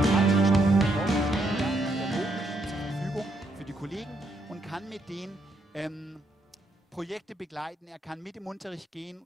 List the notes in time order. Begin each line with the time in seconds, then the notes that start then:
Already playing: D4 F4 D5 A5
0.01 G2 G3, snare, open hi-hat
0.29 open hi-hat
0.55 kick, open hi-hat
0.81 G#2 G#3, kick, open hi-hat
1.06 D2 D3, snare, open hi-hat
1.33 G#2 G#3 D5 E5 G5, kick, open hi-hat
1.58 C3 C4 D5 G5, kick, open hi-hat
1.86 D5 E5 G5, open hi-hat
2.10 G#2 G#3 F5 A5, snare, open hi-hat
2.38 F5 A5, open hi-hat
2.63 D2 D3 F4 A4 D5 F5 A5, kick, open hi-hat
2.89 D2 D3 F5 A5, open hi-hat
3.16 snare, open hi-hat
3.42 C2 C3, kick, open hi-hat
3.68 open hi-hat
3.94 D2 D3 F5 A5, kick, open hi-hat
4.19 G2 G3, snare, open hi-hat
4.47 open hi-hat
4.73 F5 A5, kick, open hi-hat
4.88 D5 F5
4.99 G#2 G#3 A#4 D5, kick, open hi-hat
5.25 D2 D3 D5, snare, open hi-hat
5.29 A4
5.52 G#2 G#3, kick, open hi-hat
5.78 F2 F3, kick, open hi-hat
6.03 D2 D3, open hi-hat
6.30 high tom
6.43 mid tom
6.55 F2 F3, snare
6.71 snare